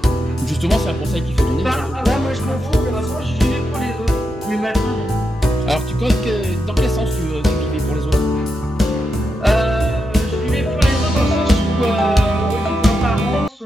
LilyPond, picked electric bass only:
\new Staff \with { instrumentName = "Picked electric bass" } { \clef bass \time 4/4 \key e \minor \tempo 4 = 89 e,,8. e,,8. b,,8 e,,4 fis,,8 fis,,8 | e,,8. e,,16 e,,2 g,,8 a,,8 | b,,8. b,,8. fis,,8 b,,4 dis,8 c,8 | d,8. d,16 d,4 b,,4 dis,8 dis,8 |
e,4 e,4 e,4. d,8 | }